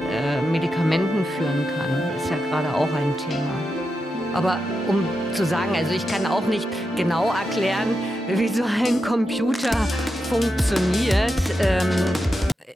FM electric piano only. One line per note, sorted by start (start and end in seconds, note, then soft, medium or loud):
0.00 0.52 C4 medium
0.00 0.87 E4 medium
0.00 0.03 F4 medium
0.00 0.52 F4 medium
0.00 0.05 D5 medium
0.00 0.53 E5 medium
0.00 0.55 F5 medium
0.05 0.53 D5 medium
0.52 0.84 C4 medium
0.52 0.87 F4 medium
0.52 0.86 E5 medium
0.52 0.87 F5 medium
0.85 1.36 C4 medium
0.85 1.38 E4 medium
0.89 1.39 F4 medium
0.89 1.40 D5 loud
1.37 1.89 C4 medium
1.37 1.90 E4 medium
1.41 1.91 F4 medium
1.41 1.92 D5 medium
1.91 2.23 C4 medium
1.91 2.25 F4 medium
1.91 2.25 E5 medium
1.91 2.26 F5 medium
2.24 2.74 C4 medium
2.24 2.76 E4 medium
2.28 2.78 F4 medium
2.28 2.79 D5 loud
2.76 3.27 C4 medium
2.76 3.28 E4 medium
2.80 3.29 F4 medium
2.80 3.31 D5 medium
3.29 3.63 C4 medium
3.29 3.64 F4 medium
3.29 3.63 E5 medium
3.29 3.64 F5 medium
3.72 4.14 C4 medium
3.72 4.15 E4 medium
3.76 4.15 F4 medium
3.76 4.17 C5 medium
4.14 4.66 A#3 medium
4.14 4.67 F4 medium
4.14 4.68 G4 medium
4.19 4.68 A4 medium
4.19 4.69 C5 medium
4.68 5.00 A#3 medium
4.68 5.01 F4 medium
4.68 5.02 G4 medium
4.68 5.03 A4 medium
4.68 5.03 E5 medium
5.01 5.52 A#3 medium
5.01 5.53 F4 medium
5.01 5.54 G4 medium
5.06 5.55 A4 medium
5.06 5.56 C5 medium
5.53 6.05 A#3 medium
5.53 6.05 F4 medium
5.53 6.06 G4 medium
5.58 6.07 A4 medium
5.58 6.08 C5 medium
6.07 6.39 A#3 medium
6.07 6.40 F4 medium
6.07 6.41 G4 medium
6.07 6.42 A4 medium
6.07 6.42 E5 medium
6.40 6.91 A#3 medium
6.40 6.92 F4 medium
6.40 6.93 G4 medium
6.45 6.94 A4 medium
6.45 6.95 C5 loud
6.92 7.43 A#3 medium
6.92 7.44 D4 medium
6.92 7.45 E4 medium
6.97 7.46 A4 medium
6.97 7.47 C5 medium
7.46 7.77 A#3 medium
7.46 7.79 D4 medium
7.46 7.80 E4 medium
7.46 7.80 A4 medium
7.46 7.81 E5 medium
7.78 8.29 A#3 medium
7.78 8.31 D4 medium
7.78 8.32 E4 medium
7.83 8.32 A4 medium
7.83 8.33 C5 loud
8.30 8.82 A#3 medium
8.30 8.83 D4 medium
8.30 8.84 E4 medium
8.35 8.84 A4 medium
8.35 8.85 C5 medium
8.84 9.18 A#3 medium
8.84 9.18 D4 medium
8.84 9.18 E4 medium
8.84 9.19 A4 medium
8.84 9.19 E5 medium
9.27 9.69 A#3 medium
9.27 9.70 D4 medium
9.27 9.70 E4 medium
9.31 9.71 A4 medium
9.31 9.72 C5 medium
9.69 10.21 C4 medium
9.69 10.22 E4 medium
9.76 10.24 D5 medium
10.23 10.55 C4 medium
10.23 10.58 F4 medium
10.23 10.57 E5 medium
10.23 10.58 F5 medium
10.56 11.07 C4 medium
10.56 11.09 E4 medium
10.60 11.10 F4 medium
10.60 11.11 D5 loud
11.08 11.60 C4 medium
11.08 11.61 E4 medium
11.12 11.62 F4 medium
11.12 11.63 D5 medium
11.61 11.94 C4 medium
11.61 11.96 F4 medium
11.61 11.96 E5 medium
11.61 11.97 F5 medium
11.95 12.45 C4 medium
11.95 12.47 E4 medium
11.99 12.48 F4 medium
11.99 12.50 D5 loud
12.47 12.52 C4 medium
12.47 12.52 E4 medium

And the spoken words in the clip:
äh, Medikamenten führen kann. Ist ja gerade auch ein Thema. Aber um zu sagen, also ich kann auch nicht genau erklären, wie so ein Computer funktioniert. Ähm,